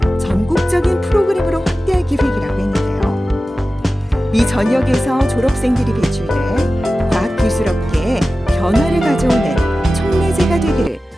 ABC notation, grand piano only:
X:1
M:4/4
L:1/8
Q:"Swing 16ths" 1/4=110
K:Gmix
V:1 name="Grand piano"
A2 [FB] [CA] [CA] [Ec]2 z | B2 [DA] [B,G] [DA]3 [CA] | [DB] [Fd] [Gc] [Fd]4 [DB] | [Fc] [Ge] [Fd] [Ec]4 [Fd] |
[Ge] [Af] [Ge] [DB]3 z [CA] |]
V:2 name="Grand piano"
[F,A,C]3 z4 z | [G,A,D] z6 z | [D,G,B,]3 z4 z | [F,A,C]8 |
[E,G,B,]3 z4 z |]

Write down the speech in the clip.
전국적인 프로그램으로 확대할 계획이라고 했는데요. 미 전역에서 졸업생들이 배출돼 과학기술업계에 변화를 가져오는 촉매제가 되기를